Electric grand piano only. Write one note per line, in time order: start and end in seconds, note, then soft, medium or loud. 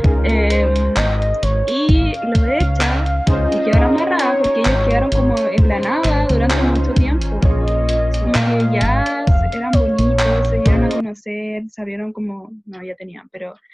0.03 3.22 C#4 medium
0.03 3.22 D#4 medium
0.03 3.22 F4 medium
0.03 3.23 G#4 medium
3.26 3.68 C#4 medium
3.26 3.68 D#4 medium
3.26 3.68 F4 medium
3.26 3.69 G#4 medium
3.26 3.69 C5 loud
3.72 6.45 C#4 medium
3.72 6.45 D#4 medium
3.72 6.45 F4 medium
3.72 6.46 G#4 medium
3.72 6.46 A#4 loud
6.50 7.37 C#4 medium
6.50 7.38 D#4 medium
6.50 7.38 F4 medium
6.50 7.38 G#4 medium
6.50 7.38 C5 medium
7.41 10.60 A#3 medium
7.41 10.60 C#4 medium
7.41 10.61 F4 medium
7.41 10.61 G#4 medium
7.41 10.61 C#5 medium
10.65 11.01 A#3 medium
10.65 11.01 C#4 medium
10.65 11.01 F4 medium
10.65 11.01 G#4 medium
10.65 11.01 C5 loud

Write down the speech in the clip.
em, y los echa y quedaron embarradas porque ellos quedaron como en la nada durante mucho tiempo. Sí. Como que ya eran bonitos, se dieron a conocer, sabieron como, no, ya tenían, pero